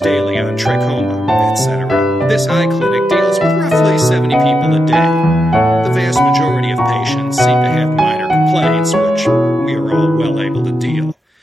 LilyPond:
<<
  \new Staff \with { instrumentName = "Grand piano" } { \time 3/4 \key g \major \tempo 4 = 98 <g' b' d''>4 <b' d'' g''>4 <c'' fis'' a''>4 | <g' b' e''>8 d''8 c''8 b'8 <g' b' d''>8 e''8 | \key e \major <a' b' dis''>4 <b' dis'' fis''>4 <b' e'' gis''>4 | <a' cis'' fis''>4 <fis'' b''>4 <fis'' ais'' cis'''>4 |
<b' dis'' fis''>4 gis''8 fis''8 <gis' b' e''>8 cis''8 | <e' gis' cis''>4 <e' gis' b'>4. r8 | }
  \new Staff \with { instrumentName = "Grand piano" } { \clef bass \time 3/4 \key g \major g,8 a,8 b,8 g,8 a,8 c8 | g,8 c8 e8 g8 fis8 e8 | \key e \major dis8 b,8 cis8 dis8 e8 e,8 | a,8 b,8 cis8 b,8 ais,8 cis8 |
b,8 dis8 fis8 dis8 e8 gis8 | b,8 cis8 dis8 cis8 b,8 dis8 | }
>>